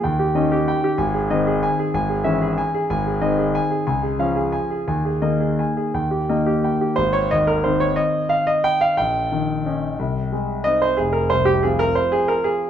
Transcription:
0.04 D#2 G5
0.19 G4
0.35 D#3 C#4 D#5
0.52 G4
0.68 G5
0.84 G4
0.98 G#1 G#5
1.14 G#4
1.30 D#3 C4 D#5
1.47 G#4
1.63 G#5
1.79 G#4
1.94 G#1 G#5
2.09 G#4
2.24 E3 C#4 E5
2.42 G#4
2.58 G#5
2.74 G#4
2.90 G#1 G#5
3.06 G#4
3.21 D#3 C4 D#5
3.38 G#4
3.55 G#5
3.71 G#4
3.87 C#2 G#5
4.03 G#4
4.19 F3 C#4 F5
4.36 G#4
4.52 G#5
4.70 G#4
4.87 D#2 G#5
5.05 G#4
5.22 D#3 A#3 D#5
5.40 G#4
5.59 G#5
5.77 G#4
5.94 D#2 G5
6.11 G4
6.29 D#3 A#3 D#5
6.46 G4
6.64 G5
6.81 G4
6.96 G#1 C5
7.13 C#5
7.31 D#2 D#5
7.47 A#4
7.64 D#3 C4 D#4 C5
7.80 C#5
7.96 D#5
8.29 F5
8.47 D#5
8.64 G5
8.81 F5
8.97 A#1 G5
9.32 D#3
9.66 C#4 D#4
9.99 C2
10.32 G#3
10.64 C4 D#4 D#5
10.82 C5
10.97 F1 G#4
11.13 A#4
11.30 C2 C5
11.45 G4
11.63 F3 C4 F4 G#4
11.79 A#4
11.95 C5
12.12 G#4
12.28 A#4
12.44 G#4

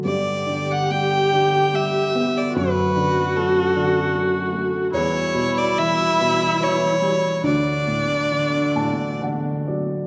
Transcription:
Already playing: D3
0.03 G2 B3 G4 D5
0.47 D3
0.71 F#5
0.91 G3 G5
1.33 D3
1.73 G3 E5
2.15 B3
2.37 D5
2.51 A3 F#4
2.56 F#2 F#4 B4
2.96 D3
3.36 F#3 A4
3.76 D3
4.15 F#3
4.53 A3
4.93 E2 E3 G3 E4 C#5
5.34 B2
5.58 D5
5.78 E3 E5
6.21 B2
6.60 E3 C#5
7.01 G3
7.44 D2 D3 A3 D4 D5
7.87 A2
8.32 D3
8.76 A2 A5
9.21 D3 F#5
9.67 F#3 D5

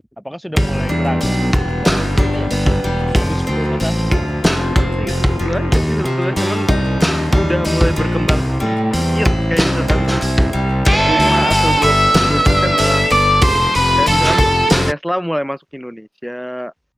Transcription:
0.56 G1 G3, kick, open hi-hat
0.89 E2 D4
1.21 B1 D4, open hi-hat
1.53 B3, kick
1.85 G1 G3, snare, open hi-hat
2.18 G1 D4, kick
2.50 G1 B3, open hi-hat
2.66 kick
2.84 E1 G3
3.15 F1 F3, kick, open hi-hat
3.47 D2 C4
3.80 A1 C4, open hi-hat
4.11 D2 F4, kick
4.44 F1 F3, snare, open hi-hat
4.76 F1 C4, kick
5.07 F1 F4, open hi-hat
5.24 kick
5.39 F1 F3
5.72 D#2 D#3, kick, open hi-hat
6.04 C3 F3
6.36 G2 G3, open hi-hat
6.68 C2 D#4, kick
7.00 D#2 F3, snare, open hi-hat
7.32 D#2 G3, kick
7.65 D#2 D#4, open hi-hat
7.81 kick
7.96 A#1 F3
8.28 C2 C3, kick, open hi-hat
8.60 A2 G3
8.93 E2 C4, open hi-hat
9.25 A1 E4, kick
9.57 C2 G3, snare, open hi-hat
9.88 C2 C4, kick
10.07 snare
10.21 C2 E4, open hi-hat
10.38 kick
10.53 C2 G3
10.85 G1 G3 A4, kick, crash
11.18 D2, open hi-hat
11.50 G1 D4, open hi-hat
11.82 G1 A4 E5, open hi-hat
12.14 G1 B3, snare, open hi-hat
12.45 G1 D4, kick, open hi-hat
12.78 G1 A4, open hi-hat
13.10 G1 B3 D5, open hi-hat
13.41 F1 F3 C5, kick, open hi-hat
13.75 F1 B4, open hi-hat
14.06 F1 F4 A4, open hi-hat
14.23 snare
14.38 F1 A4, kick, open hi-hat
14.70 F1 C4, snare, open hi-hat

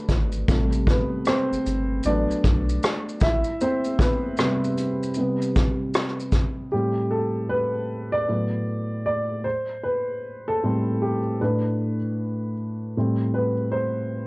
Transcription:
Already playing: D3 F#3 A3 B3 B4
0.09 G#1, kick, closed hi-hat, shaker
0.32 shaker
0.48 A1 C3 G3 A3, kick, shaker
0.73 shaker
0.87 B3 B4, kick, closed hi-hat, shaker
1.25 C4 C5, cross-stick, shaker
1.52 G1, shaker
1.66 G1, closed hi-hat, shaker
2.03 A1 F#3 A3 B3 D4 D5, shaker
2.30 B1, shaker
2.44 B1, kick, closed hi-hat, shaker
2.69 shaker
2.83 cross-stick, shaker
3.09 shaker
3.21 A1 E4 E5, kick, closed hi-hat, shaker
3.44 shaker
3.61 C4 C5, shaker
3.84 shaker
3.99 B3 B4, kick, closed hi-hat, shaker
4.37 C3 G3 B3, cross-stick, shaker
4.64 shaker
4.77 closed hi-hat, shaker
5.03 shaker
5.14 C3 G3, shaker
5.18 B3
5.42 shaker
5.56 kick, closed hi-hat, shaker
5.94 cross-stick, shaker
6.20 shaker
6.32 kick, closed hi-hat, shaker
6.72 A2 G3 C4 G4
7.10 A4
7.49 B4
8.12 D5
8.28 A2 F#3 B3
9.06 D5
9.44 C5
9.84 B4
10.48 A4
10.63 A2 G3 C4
11.02 G4
11.41 A2 A3 D4 B4
12.97 A2 G3 C4
13.34 B4
13.72 C5

